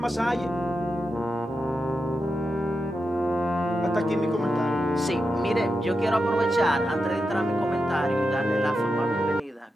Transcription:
0.02 0.40 D2 medium
0.02 1.07 F3 medium
0.38 0.75 C2 medium
0.75 1.21 D2 medium
1.11 1.46 A#2 medium
1.47 2.89 D#2 medium
1.47 2.18 C3 medium
2.20 2.91 G3 medium
2.93 3.64 F2 medium
2.93 4.02 F3 medium
3.66 4.37 A2 medium
4.01 4.38 D#3 medium
4.38 4.76 A#2 medium
4.38 5.12 D3 medium
4.75 5.11 F2 medium
5.11 5.47 F2 medium
5.11 5.83 A#2 medium
5.48 5.83 G2 medium
5.83 6.55 G2 medium
5.83 6.19 A#2 medium
5.83 6.89 A#4 loud
6.20 6.55 G#2 medium
6.56 6.92 F2 medium
6.56 7.03 A#2 medium
6.93 7.29 G2 medium
6.93 7.32 D#4 medium
7.29 7.65 G#2 medium
7.29 8.72 C3 medium
7.29 8.03 F4 medium
7.67 8.05 F2 medium
8.02 8.39 G2 medium
8.02 8.77 C5 medium
8.39 8.75 G#2 medium
8.76 9.15 A#2 medium
8.76 9.40 D3 medium
8.76 9.40 A#4 loud
9.13 9.40 G2 medium

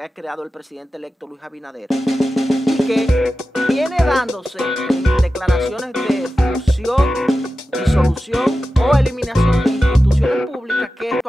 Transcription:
1.90 snare medium
2.07 snare medium
2.20 snare medium
2.36 snare medium
2.50 snare medium
2.67 snare medium
2.79 snare loud
2.96 snare medium
3.09 3.26 C4 medium
3.09 3.27 F#4 medium
3.09 3.27 B4 medium
3.09 kick medium
3.09 closed hi-hat medium
3.25 closed hi-hat soft
3.39 muted overdriven electric guitar stroke soft
3.39 closed hi-hat medium
3.55 3.67 C4 soft
3.55 3.67 F#4 medium
3.55 3.66 B4 medium
3.55 snare soft
3.55 closed hi-hat soft
3.69 muted overdriven electric guitar stroke soft
3.69 snare medium
3.86 muted overdriven electric guitar stroke soft
3.86 closed hi-hat soft
3.99 4.16 C4 medium
3.99 4.14 F#4 medium
3.99 4.13 B4 medium
3.99 kick medium
3.99 closed hi-hat medium
4.15 muted overdriven electric guitar stroke medium
4.15 closed hi-hat soft
4.28 muted overdriven electric guitar stroke soft
4.28 closed hi-hat medium
4.46 muted overdriven electric guitar stroke soft
4.46 closed hi-hat medium
4.59 4.72 C4 medium
4.59 4.73 F#4 medium
4.59 4.73 B4 medium
4.59 closed hi-hat soft
4.76 4.86 C4 soft
4.76 4.87 F#4 soft
4.76 4.86 B4 soft
4.76 closed hi-hat soft
4.88 muted overdriven electric guitar stroke soft
4.88 snare loud
5.05 5.18 C4 medium
5.05 5.18 F#4 medium
5.05 5.19 B4 medium
5.05 kick medium
5.05 closed hi-hat soft
5.19 muted overdriven electric guitar stroke soft
5.19 kick medium
5.19 closed hi-hat medium
5.35 muted overdriven electric guitar stroke medium
5.35 closed hi-hat medium
5.48 5.65 C4 medium
5.48 5.65 F#4 medium
5.48 5.66 B4 medium
5.48 kick medium
5.48 closed hi-hat medium
5.66 closed hi-hat soft
5.78 muted overdriven electric guitar stroke soft
5.78 closed hi-hat medium
5.95 6.06 C4 medium
5.95 6.06 F#4 medium
5.95 6.05 B4 medium
5.95 snare soft
5.95 closed hi-hat soft
6.08 muted overdriven electric guitar stroke soft
6.08 snare medium
6.25 muted overdriven electric guitar stroke soft
6.25 closed hi-hat soft
6.38 6.55 C4 loud
6.38 6.55 F#4 medium
6.38 6.54 B4 medium
6.38 kick loud
6.38 closed hi-hat medium
6.55 muted overdriven electric guitar stroke soft
6.55 closed hi-hat soft
6.68 muted overdriven electric guitar stroke soft
6.68 kick medium
6.68 closed hi-hat medium
6.84 muted overdriven electric guitar stroke soft
6.84 closed hi-hat medium
6.98 7.11 C4 medium
6.98 7.11 F#4 medium
6.98 7.12 B4 medium
6.98 kick medium
6.98 closed hi-hat medium
7.14 7.26 C4 soft
7.14 7.25 F#4 soft
7.14 7.25 B4 medium
7.14 closed hi-hat soft
7.28 muted overdriven electric guitar stroke soft
7.28 snare loud
7.44 muted overdriven electric guitar stroke soft
7.44 closed hi-hat soft
7.58 closed hi-hat medium
7.73 7.85 C4 medium
7.73 7.86 F#4 medium
7.73 7.87 B4 medium
7.73 closed hi-hat medium
7.86 8.09 D2 loud
7.86 8.03 C4 medium
7.86 8.04 F#4 medium
7.86 8.04 B4 medium
7.86 kick medium
7.86 closed hi-hat medium
8.04 closed hi-hat soft
8.16 muted overdriven electric guitar stroke soft
8.16 closed hi-hat medium
8.33 8.44 C4 medium
8.33 8.44 F#4 medium
8.33 8.43 B4 medium
8.33 muted fingered electric bass stroke soft
8.33 snare soft
8.33 closed hi-hat soft
8.46 muted overdriven electric guitar stroke soft
8.46 snare loud
8.63 muted overdriven electric guitar stroke soft
8.63 closed hi-hat soft
8.76 8.93 C4 medium
8.76 8.92 F#4 medium
8.76 8.91 B4 medium
8.76 muted fingered electric bass stroke soft
8.76 kick loud
8.76 closed hi-hat medium
8.92 9.02 C2 medium
8.92 muted overdriven electric guitar stroke soft
8.92 closed hi-hat medium
9.05 muted overdriven electric guitar stroke soft
9.05 closed hi-hat medium
9.22 muted overdriven electric guitar stroke soft
9.22 muted fingered electric bass stroke soft
9.22 closed hi-hat medium
9.35 9.57 A1 medium
9.35 9.49 C4 medium
9.35 9.49 F#4 medium
9.35 9.49 B4 medium
9.35 closed hi-hat medium
9.52 9.63 C4 soft
9.52 9.63 F#4 soft
9.52 9.62 B4 medium
9.52 closed hi-hat soft
9.66 snare loud
9.82 9.94 C4 medium
9.82 9.95 F#4 medium
9.82 9.95 B4 medium
9.82 kick medium
9.82 closed hi-hat soft
9.95 10.11 C2 medium
9.95 muted overdriven electric guitar stroke soft
9.95 kick medium
9.95 closed hi-hat medium
10.11 10.21 C#2 medium
10.11 muted overdriven electric guitar stroke soft
10.11 closed hi-hat medium
10.23 10.41 C4 medium
10.23 10.41 F#4 medium
10.23 10.42 B4 medium
10.54 muted overdriven electric guitar stroke soft
10.70 10.82 C4 medium
10.70 10.81 F#4 medium
10.70 10.81 B4 medium
10.83 muted overdriven electric guitar stroke soft
11.00 muted overdriven electric guitar stroke soft
11.11 11.21 C4 medium
11.11 11.21 F#4 medium
11.11 11.21 B4 medium

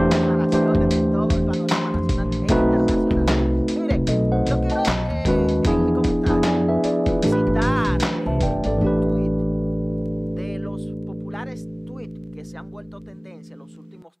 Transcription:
0.00 0.45 E2 medium
0.00 0.52 E3 medium
0.00 0.53 A3 medium
0.00 0.53 D4 medium
0.00 0.54 G4 medium
0.00 0.54 C5 loud
0.11 snare medium
0.11 clap medium
0.11 closed hi-hat medium
0.52 1.92 E3 medium
0.52 1.92 A3 medium
0.52 1.92 D4 medium
0.52 1.92 G4 medium
0.52 1.93 C5 medium
0.52 muted upright bass stroke soft
0.52 closed hi-hat medium
0.75 0.92 F2 medium
0.75 kick medium
0.91 1.26 D2 medium
0.91 closed hi-hat medium
1.30 1.51 E2 medium
1.30 kick medium
1.30 closed hi-hat medium
1.53 closed hi-hat soft
1.69 2.46 C6 medium
1.69 snare medium
1.69 clap medium
1.69 closed hi-hat loud
1.94 2.08 F2 medium
2.09 2.44 A#1 medium
2.09 kick medium
2.09 closed hi-hat medium
2.32 closed hi-hat soft
2.49 2.84 B1 medium
2.49 3.89 A3 loud
2.49 3.89 C4 medium
2.49 3.90 D#4 medium
2.49 3.90 F#4 medium
2.49 3.90 B4 loud
2.49 kick loud
2.49 closed hi-hat medium
2.88 kick medium
2.88 closed hi-hat medium
3.11 3.61 C2 medium
3.11 kick medium
3.27 snare medium
3.27 clap medium
3.27 closed hi-hat medium
3.68 muted upright bass stroke soft
3.68 closed hi-hat medium
3.91 4.05 C2 medium
3.91 kick medium
4.07 4.42 B1 medium
4.07 4.30 A4 soft
4.07 4.30 D#5 medium
4.07 closed hi-hat medium
4.32 4.69 C5 medium
4.32 4.68 F#5 medium
4.47 4.67 B1 medium
4.47 closed hi-hat medium
4.70 5.08 D#5 soft
4.70 5.08 A5 medium
4.70 closed hi-hat soft
4.85 5.07 B1 medium
4.85 snare medium
4.85 clap medium
4.85 closed hi-hat medium
5.10 5.24 D#2 medium
5.25 5.60 D#2 medium
5.25 5.60 D#3 medium
5.25 5.61 G#3 medium
5.25 5.61 C#4 medium
5.25 5.61 F#4 medium
5.25 5.62 B4 medium
5.25 kick medium
5.25 closed hi-hat medium
5.49 closed hi-hat soft
5.65 6.00 E2 medium
5.65 6.18 F3 medium
5.65 6.18 B3 medium
5.65 6.19 D4 medium
5.65 6.19 E4 medium
5.65 6.19 G#4 loud
5.65 kick loud
5.65 closed hi-hat medium
6.04 kick medium
6.04 closed hi-hat medium
6.26 6.76 F2 medium
6.26 6.76 F3 medium
6.26 6.77 B3 medium
6.26 6.77 D4 medium
6.26 6.44 E4 medium
6.26 6.45 G#4 medium
6.26 kick medium
6.26 closed hi-hat soft
6.43 6.67 D5 soft
6.43 6.67 G#5 medium
6.43 snare medium
6.43 clap medium
6.43 closed hi-hat medium
6.68 6.83 B4 medium
6.68 6.83 E5 medium
6.84 7.06 G#4 soft
6.84 7.06 D5 medium
6.84 muted upright bass stroke soft
6.84 closed hi-hat medium
7.06 7.21 E2 medium
7.06 7.45 F4 soft
7.06 7.31 B4 soft
7.06 kick medium
7.06 closed hi-hat soft
7.22 7.43 A1 medium
7.22 8.63 E3 medium
7.22 8.63 A3 medium
7.22 8.63 D4 medium
7.22 8.64 G4 medium
7.22 7.32 A4 medium
7.22 closed hi-hat medium
7.32 8.06 B4 medium
7.47 7.61 G1 medium
7.62 7.83 A1 medium
7.62 closed hi-hat medium
7.85 8.00 B1 medium
7.85 closed hi-hat soft
8.00 snare medium
8.00 clap medium
8.00 closed hi-hat medium
8.26 8.40 C2 medium
8.26 8.41 E5 soft
8.26 8.41 A5 soft
8.40 8.61 G1 medium
8.40 8.64 D5 soft
8.40 8.64 G5 medium
8.40 kick medium
8.40 closed hi-hat medium
8.64 8.79 G#1 medium
8.64 9.03 A4 soft
8.64 9.03 D5 medium
8.64 closed hi-hat soft
8.77 13.08 A1 medium
8.77 13.05 E3 medium
8.77 13.07 A3 medium
8.82 13.10 D4 medium
8.82 13.12 G4 medium
8.87 13.14 B4 medium

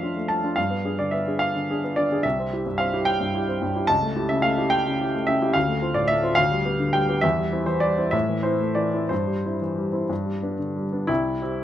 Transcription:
0.00 0.54 F2 soft
0.00 0.30 F3 soft
0.00 0.17 A3 soft
0.00 0.03 D4 soft
0.00 0.15 D4 soft
0.00 0.03 F4 soft
0.00 0.15 F4 soft
0.00 0.59 D5 medium
0.00 0.59 E5 medium
0.00 0.29 F5 medium
0.17 0.38 A3 soft
0.28 0.52 F3 soft
0.28 0.56 A5 medium
0.44 0.56 D4 soft
0.44 0.56 F4 soft
0.56 2.20 G2 soft
0.56 0.98 F5 medium
0.70 0.93 B3 soft
0.85 0.97 D4 soft
0.85 0.98 G#4 soft
0.99 1.22 D3 soft
0.99 1.13 D5 medium
1.11 1.36 B3 soft
1.11 1.40 E5 medium
1.28 1.53 D4 soft
1.28 1.53 G#4 soft
1.39 1.96 F5 medium
1.55 1.78 D3 soft
1.70 1.82 D4 soft
1.70 1.82 G#4 soft
1.84 2.06 B3 soft
1.96 2.19 D3 soft
1.96 2.24 D5 medium
2.12 2.24 D4 soft
2.12 2.24 G#4 soft
2.23 3.85 C2 medium
2.23 2.78 E5 medium
2.39 2.60 C4 soft
2.53 2.64 E4 soft
2.53 2.65 G4 soft
2.66 2.87 G2 soft
2.78 3.01 C4 soft
2.78 3.05 F5 medium
2.93 3.18 E4 soft
2.93 3.18 G4 soft
3.05 3.61 G5 medium
3.20 3.42 G2 soft
3.34 3.46 E4 soft
3.34 3.47 G4 soft
3.48 3.70 C4 soft
3.62 3.83 G2 soft
3.76 3.88 E4 soft
3.76 3.88 G4 soft
3.87 5.52 C#2 medium
3.87 4.29 A5 loud
4.03 4.25 A3 soft
4.16 4.28 E4 soft
4.16 4.29 G4 soft
4.29 4.52 C#3 soft
4.29 4.43 E5 medium
4.42 4.66 A3 soft
4.42 4.71 F5 medium
4.58 4.83 E4 soft
4.58 4.83 G4 soft
4.70 5.27 G5 loud
4.86 5.09 C#3 soft
5.01 5.13 E4 soft
5.01 5.13 G4 soft
5.15 5.37 A3 soft
5.27 5.50 C#3 soft
5.27 5.55 E5 medium
5.42 5.54 E4 soft
5.42 5.54 G4 soft
5.53 6.36 D2 medium
5.53 5.95 F5 medium
5.68 5.90 A3 soft
5.82 5.95 C4 soft
5.82 5.95 F4 soft
5.94 6.18 A2 soft
5.94 6.09 D5 medium
6.08 6.32 A3 soft
6.08 6.37 E5 medium
6.23 6.36 C4 soft
6.23 6.36 F4 soft
6.35 7.20 D2 medium
6.35 6.93 F5 loud
6.51 6.74 G3 soft
6.65 6.78 B3 soft
6.65 6.79 G4 soft
6.79 7.03 D3 soft
6.93 7.17 G3 soft
6.93 7.23 G5 medium
7.09 7.22 B3 soft
7.09 7.22 G4 soft
7.21 8.11 E2 medium
7.21 7.67 E5 medium
7.38 7.61 G3 soft
7.52 7.66 C4 soft
7.52 7.66 E4 soft
7.66 7.92 E3 soft
7.66 7.82 C5 medium
7.80 8.07 G3 soft
7.80 8.12 D5 medium
7.98 8.12 C4 soft
7.98 8.12 E4 soft
8.11 9.07 A2 medium
8.11 8.44 E5 medium
8.29 8.55 E3 soft
8.43 8.59 C4 soft
8.43 8.59 E4 soft
8.43 8.76 C5 medium
8.60 8.87 A3 soft
8.75 9.03 E3 soft
8.75 9.09 D5 medium
8.94 9.09 C4 soft
8.94 9.09 E4 soft
9.09 10.07 G2 medium
9.09 10.09 C5 medium
9.27 9.54 G3 soft
9.45 9.60 C4 soft
9.45 9.60 E4 soft
9.62 9.87 E3 soft
9.78 10.03 G3 soft
9.92 10.07 C4 soft
9.92 10.08 E4 soft
10.09 11.05 G2 medium
10.25 10.52 G3 soft
10.43 10.57 B3 soft
10.43 10.57 D4 soft
10.59 10.85 D3 soft
10.76 11.02 G3 soft
10.92 11.07 B3 soft
10.92 11.07 D4 soft
11.07 11.40 C2 medium
11.07 11.63 E4 medium
11.42 11.63 G4 soft
11.42 11.63 C5 soft
11.42 11.63 E5 soft

